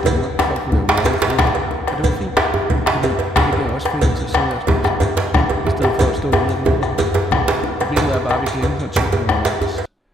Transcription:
0.05 bombo rim soft
0.05 bombo low medium
0.05 cowbell medium
0.05 djembe slap soft
0.05 djembe tone medium
0.05 djembe bass medium
0.05 shekere medium
0.23 shekere soft
0.39 bombo rim medium
0.39 cowbell soft
0.39 djembe slap soft
0.39 djembe slap medium
0.39 djembe tone medium
0.56 djembe slap medium
0.72 bombo low medium
0.72 djembe bass medium
0.89 bombo rim medium
0.89 djembe slap loud
0.98 djembe slap medium
1.05 cowbell medium
1.05 djembe slap medium
1.05 djembe tone medium
1.05 shekere medium
1.13 djembe tone medium
1.22 cowbell medium
1.22 djembe slap medium
1.22 djembe slap loud
1.30 djembe slap medium
1.38 bombo rim loud
1.38 bombo low loud
1.38 djembe slap medium
1.38 djembe bass medium
1.47 djembe tone medium
1.55 bombo rim soft
1.55 cowbell soft
1.71 bombo rim soft
1.71 djembe tone medium
1.87 bombo rim medium
1.87 cowbell soft
1.87 djembe slap medium
2.03 bombo rim soft
2.03 bombo low medium
2.03 cowbell medium
2.03 djembe slap soft
2.03 djembe bass medium
2.03 shekere soft
2.21 shekere soft
2.37 bombo rim loud
2.37 cowbell soft
2.37 djembe slap loud
2.37 djembe slap soft
2.37 djembe tone medium
2.54 djembe slap soft
2.54 djembe tone medium
2.70 bombo low loud
2.70 cowbell soft
2.70 djembe bass medium
2.86 bombo rim medium
2.86 djembe slap loud
3.03 cowbell medium
3.03 djembe tone medium
3.03 shekere medium
3.19 cowbell soft
3.19 djembe slap medium
3.36 bombo rim loud
3.36 bombo low loud
3.36 djembe slap loud
3.36 djembe bass medium
3.53 bombo rim soft
3.53 cowbell soft
3.53 djembe tone medium
3.69 bombo rim soft
3.69 djembe tone medium
3.85 bombo rim medium
3.85 cowbell soft
3.85 djembe slap medium
4.01 bombo rim soft
4.01 bombo low loud
4.01 cowbell medium
4.01 djembe slap soft
4.01 djembe bass medium
4.01 shekere medium
4.19 shekere soft
4.34 bombo rim loud
4.34 cowbell soft
4.34 djembe tone medium
4.51 djembe slap medium
4.67 bombo low medium
4.67 cowbell soft
4.67 djembe tone loud
4.67 djembe bass medium
4.84 bombo rim medium
4.84 djembe tone medium
5.00 cowbell medium
5.00 djembe tone medium
5.00 shekere medium
5.17 cowbell soft
5.17 djembe slap medium
5.34 bombo rim loud
5.34 bombo low loud
5.34 djembe bass medium
5.50 bombo rim soft
5.50 cowbell soft
5.50 djembe tone medium
5.67 bombo rim soft
5.67 djembe tone loud
5.82 bombo rim medium
5.82 cowbell soft
5.82 djembe slap medium
5.82 djembe tone medium
5.99 bombo low medium
5.99 cowbell medium
5.99 djembe slap soft
5.99 djembe tone medium
5.99 djembe bass medium
5.99 shekere medium
6.17 shekere soft
6.32 bombo rim medium
6.32 cowbell soft
6.32 djembe slap soft
6.32 djembe tone medium
6.32 djembe tone loud
6.49 djembe slap soft
6.49 shekere soft
6.65 bombo low loud
6.65 cowbell soft
6.65 djembe slap soft
6.65 djembe tone medium
6.65 djembe bass medium
6.81 bombo rim medium
6.81 djembe slap soft
6.81 shekere soft
6.98 cowbell medium
6.98 djembe tone medium
6.98 djembe tone loud
6.98 shekere medium
7.14 cowbell soft
7.14 djembe slap medium
7.14 djembe tone loud
7.31 bombo rim loud
7.31 bombo low loud
7.31 djembe slap soft
7.31 djembe bass medium
7.48 cowbell medium
7.48 djembe slap soft
7.48 djembe slap loud
7.64 bombo rim soft
7.64 djembe slap soft
7.64 djembe tone medium
7.80 bombo rim medium
7.80 cowbell medium
7.80 djembe slap medium
7.96 bombo low medium
7.96 cowbell medium
7.96 djembe slap medium
7.96 djembe bass medium
7.96 shekere medium
8.13 bombo rim soft
8.13 djembe slap medium
8.13 djembe tone medium
8.29 bombo rim medium
8.29 cowbell soft
8.29 djembe tone medium
8.46 bombo rim soft
8.46 djembe slap medium
8.46 djembe slap soft
8.46 shekere medium
8.62 cowbell soft
8.62 djembe slap soft
8.62 djembe tone medium
8.62 djembe bass medium
8.62 shekere soft
8.79 shekere soft
8.96 bombo low medium
8.96 cowbell soft
8.96 djembe slap loud
8.96 djembe tone medium
8.96 shekere medium
9.12 cowbell soft
9.12 djembe slap medium
9.12 djembe tone medium
9.12 shekere soft
9.29 bombo rim medium
9.29 djembe slap soft
9.29 djembe bass medium
9.45 bombo rim soft
9.45 cowbell soft
9.45 djembe slap medium
9.45 djembe slap soft
9.45 shekere soft
9.61 djembe tone medium
9.61 shekere soft
9.78 bombo rim soft
9.78 cowbell soft

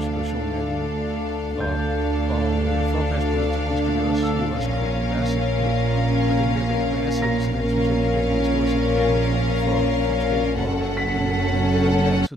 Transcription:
0.00 1.56 D2 medium
0.00 1.56 D2 soft
0.00 1.56 D2 medium
0.00 1.56 D4 soft
0.00 1.56 A4 soft
0.00 1.56 F5 soft
0.00 1.18 E6 soft
1.60 4.61 D2 medium
1.60 4.56 D2 soft
1.60 4.56 D4 soft
1.60 4.56 A4 soft
1.60 4.56 F5 soft
1.60 3.81 G6 soft
4.23 6.43 E6 soft
4.59 7.55 A#1 soft
4.59 7.59 A#1 medium
4.59 7.55 A#2 soft
4.59 7.55 C#4 soft
4.59 7.57 A#4 soft
4.59 7.55 F5 soft
7.22 9.43 A#5 soft
7.22 9.43 A#6 medium
7.59 10.55 A#1 medium
7.59 10.61 A#1 medium
7.59 10.55 A#2 medium
7.59 10.56 C#4 soft
7.59 10.55 A#4 soft
7.59 10.55 F5 medium
10.59 12.27 F#1 medium
10.59 12.27 F#2 medium
10.59 12.27 C#4 medium
10.59 12.27 A4 medium
10.59 12.27 F#5 medium
10.97 12.27 B6 medium

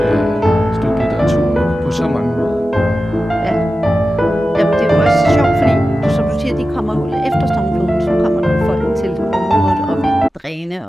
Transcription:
0.00 0.13 A1 medium
0.00 0.11 G#3 medium
0.00 0.11 D4 soft
0.00 0.11 E4 medium
0.00 0.44 B4 loud
0.00 0.13 C5 loud
0.11 0.41 G#3 medium
0.11 0.41 D4 medium
0.11 0.42 E4 medium
0.42 0.81 A1 medium
0.42 1.00 A4 loud
0.82 1.17 A3 medium
0.82 1.17 C4 soft
0.82 1.17 E4 medium
1.00 1.20 E5 loud
1.19 1.58 D2 medium
1.19 1.55 B3 soft
1.19 1.55 F4 soft
1.19 1.58 D5 loud
1.56 1.97 E2 medium
1.56 2.36 B4 medium
1.98 2.34 G#3 soft
1.98 2.34 B3 soft
1.98 2.34 E4 soft
2.37 2.71 G#3 soft
2.37 2.72 B3 soft
2.37 2.72 E4 medium
2.73 3.12 A1 medium
2.73 3.31 C5 medium
3.13 3.47 E3 soft
3.13 3.47 A3 soft
3.13 3.47 E4 soft
3.30 3.50 F5 medium
3.48 3.82 E3 medium
3.48 3.83 A3 soft
3.48 3.83 E4 medium
3.48 3.85 E5 medium
3.83 4.20 A1 medium
3.83 4.20 D5 loud
4.18 4.54 E3 soft
4.18 4.54 G#3 soft
4.18 4.54 E4 medium
4.18 4.56 B4 medium
4.55 4.88 E3 medium
4.55 4.89 G#3 medium
4.55 4.89 E4 medium
4.55 4.74 D5 loud
4.72 4.91 C5 loud
4.89 5.26 G1 medium
4.89 5.24 E3 medium
4.89 5.24 A#3 medium
4.89 5.24 E4 soft
4.89 5.08 D5 loud
5.06 5.26 F5 loud
5.25 5.63 A1 medium
5.25 5.62 D3 medium
5.25 5.62 A3 medium
5.25 5.63 F4 soft
5.25 5.46 E5 loud
5.44 5.65 F5 loud
5.62 6.04 A1 medium
5.62 6.01 C#3 soft
5.62 6.02 A3 soft
5.62 6.02 G4 soft
5.62 6.04 E5 loud
6.03 6.48 D2 medium
6.03 6.92 D5 medium
6.49 6.89 D3 soft
6.49 6.89 A3 soft
6.49 6.90 F4 soft
6.94 7.30 D3 soft
6.94 7.30 A3 soft
6.94 7.31 F4 soft
7.12 7.33 G5 medium
7.32 7.70 D2 medium
7.32 7.49 F5 medium
7.50 7.89 F5 medium
7.71 8.05 F3 soft
7.71 8.06 A3 soft
7.71 8.06 F4 soft
7.88 8.08 E5 medium
8.07 8.42 F3 soft
8.07 8.42 A3 soft
8.07 8.42 F4 medium
8.07 8.44 D5 medium
8.43 8.81 D2 medium
8.43 8.62 C5 medium
8.61 8.80 A4 medium
8.80 9.15 G3 soft
8.80 9.15 A#3 soft
8.80 9.15 E4 soft
8.80 9.17 A#4 medium
9.18 9.49 G3 medium
9.18 9.50 A#3 soft
9.18 9.50 E4 medium
9.33 9.51 A#5 medium
9.51 9.87 G2 medium
9.51 9.66 A5 loud
9.68 10.05 A5 loud
9.88 10.20 A3 soft
9.88 10.20 C#4 soft
9.88 10.20 E4 soft
10.04 10.22 G5 medium
10.21 10.29 A3 soft
10.21 10.29 C#4 medium
10.21 10.29 E4 medium
10.21 10.29 E5 medium

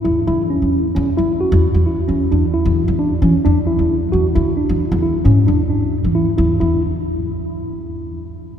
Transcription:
0.04 0.24 E2 medium
0.04 0.18 E4 medium
0.27 0.57 E2 medium
0.27 0.41 E4 loud
0.50 0.77 C#4 medium
0.62 0.81 E2 medium
0.95 1.05 E2 loud
0.95 1.09 C#4 medium
1.17 1.38 E2 medium
1.17 1.31 E4 medium
1.41 1.68 F#4 medium
1.52 1.71 E2 loud
1.74 1.94 E2 medium
1.86 2.00 E4 medium
2.08 2.18 E2 medium
2.08 2.22 C#4 medium
2.31 2.51 E2 medium
2.31 2.45 D4 medium
2.54 2.81 E4 medium
2.66 2.85 E2 medium
2.88 3.07 E2 medium
2.99 3.13 D4 medium
3.22 3.31 E3 medium
3.22 3.35 C#4 medium
3.45 3.74 E2 medium
3.45 3.58 D4 medium
3.67 3.94 E4 medium
3.79 4.08 E2 medium
4.12 4.32 E2 medium
4.12 4.26 F#4 medium
4.35 4.54 D2 medium
4.35 4.49 E4 medium
4.57 4.84 D4 medium
4.69 4.79 E3 medium
4.92 5.11 E2 loud
5.02 5.16 E4 medium
5.25 5.44 G#2 medium
5.25 5.38 C#4 medium
5.47 5.81 E2 medium
5.47 5.61 D4 medium
5.70 5.97 D4 medium
5.81 5.91 D2 medium
6.04 6.24 E3 medium
6.15 6.29 E4 medium
6.38 6.57 E2 medium
6.38 6.51 E4 medium
6.60 6.82 E2 medium
6.60 6.81 E4 medium

